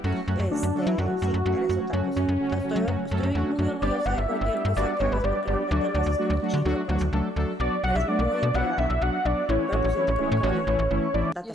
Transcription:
X:1
M:4/4
L:1/16
Q:1/4=127
K:F#phr
V:1 name="Analog synth lead"
z4 D3 E F8 | C2 C12 z2 | d2 f e4- e d2 c B d2 d2- | d8- d2 z6 |
d2 f e d4 f2 e2 f2 d2 | c12- c2 d2 |]
V:2 name="Analog polysynth"
[F,A,CF]2 [F,A,CF]2 [F,A,CF]2 [F,A,CA]2 [F,A,CF]2 [F,A,CF]2 [F,A,CF]2 [F,A,CF]2 | [F,A,CF]2 [F,A,CF]2 [F,A,CF]2 [F,A,CF]2 [F,A,CF]2 [F,A,CA]2 [F,A,CF]2 [F,A,CF]2 | [G,B,DG]2 [G,B,DG]2 [G,B,DG]2 [G,B,DG]2 [G,B,DF]2 [G,B,DG]2 [G,B,DG]2 [G,B,DG]2 | [F,A,DF]2 [F,A,DF]2 [F,A,DF]2 [F,A,DF]2 [F,A,DF]2 [F,A,DF]2 [F,A,DA]2 [F,A,DA]2 |
[F,B,DF]2 [F,B,DF]2 [F,B,DF]2 [F,B,DF]2 [F,B,DE]2 [F,B,DF]2 [F,B,DF]2 [F,B,DF]2 | [E,A,CE]2 [E,A,CF]2 [E,A,CE]2 [E,A,CE]2 [E,A,CF]2 [E,A,CE]2 [E,A,CE]2 [E,A,CE]2 |]
V:3 name="FM bass" clef=bass
F,, z F,, F,, z F,, z F, F,, z F,, F,, F,, z F,, z | F,, z F,, F,, z F,, z F, F,, z F,, F,, E,, z F,, z | G,,, z G,,, G,,, z G,,, z G,, G,,, z G,,, G,,, G,,, z G,,, z | D,, z D,, D,, z D,, z D, D,, z D,, D,, C,, z D,, z |
B,,, z B,,, B,,, z B,,, z B,, B,,, z B,,, B,,, B,,, z B,,, z | A,,, z A,,, A,,, z A,,, z A,, A,,, z A,,, A,,, G,,, z A,,, z |]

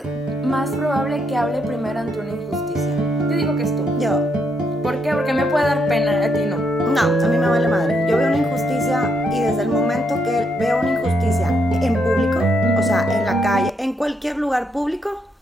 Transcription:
X:1
M:6/8
L:1/16
Q:3/8=44
K:Dm
V:1 name="Flute"
z12 | z8 z2 c2 | d4 A2 ^c4 e2 | f4 g2 f4 e2 |
f4 c2 e4 g2 |]
V:2 name="Nylon-string guitar"
D, A, F A A, F D A, F A A, F | D, A, F A A, F D A, F A A, F | D, A, F A A, F E, A, G A A, G | D, A, F A A, F D A, F A A, F |
F,, A, C A A, C G,, B, C B B, C |]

